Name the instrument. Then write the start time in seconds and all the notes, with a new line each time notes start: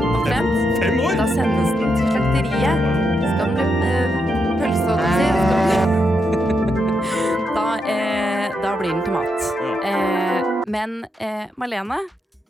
pipe organ
Already playing: A4
0.02 A#1 A#2 C6
0.20 A1 A2
0.38 D2 D3 A#3 A#4 A#5
0.55 E2 E3
0.73 F2 F3
0.90 E2 E3
1.09 D2 D3 A5
1.27 F2 F3
1.44 E2 E3 A3 C5 G5
1.81 D2 D3 F5
1.99 E5
2.16 C2 C3 F5
2.51 D2 D3 G3 A#4 G5
2.87 F3
3.04 E2 E3
3.22 F2 F3 G3 A5
3.40 G2 G3
3.58 F2 F3 D4 G4 A#5
3.94 C4
4.11 E2 E3
4.28 D2 D3 A#3 G5
4.46 E2 E3
4.64 F2 F3 A3 F4 F5
4.83 E2 E3
5.00 D2 D3 F3
5.17 C2 C3
5.35 D2 D3 G3 E5
5.52 E2 E3
5.71 F2 F3 A3 A4 D5
6.24 E2 E3
6.42 D2 D3
6.60 C2 C3
6.76 A3 A4 C5
7.12 E4 B4
7.47 D4 C5
7.83 C4 D5
8.00 E5
8.18 D5
8.35 C5
8.53 G4 B4
8.71 A4
8.89 F4 A4 C5
9.05 D5
9.23 E5
9.40 D5
9.57 E4 C5
9.75 D5
9.93 D4 F4 C5
10.28 C4 B4
10.45 B3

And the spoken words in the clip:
omtrent. fem år?! Da sendes den til slakteriet. Wow. Skal den bli eh, pølse, holdt jeg på å da, eh, da blir den til mat. Ja. Eh, men eh, Malene